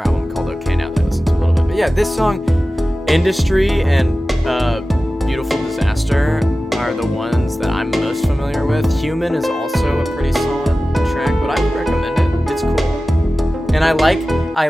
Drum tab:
HH |xxxxxxxx|xxxxxxxx|xxxxxxxx|xxxxxx--|
SD |--------|--o---o-|--o---o-|--o-----|
BD |o--ooo--|o--o-o--|o--ooo--|o--o-o--|

HH |xxxxxxxx|xxxxxxxx|
SD |--o---o-|--o---o-|
BD |o--ooo--|o--o-o--|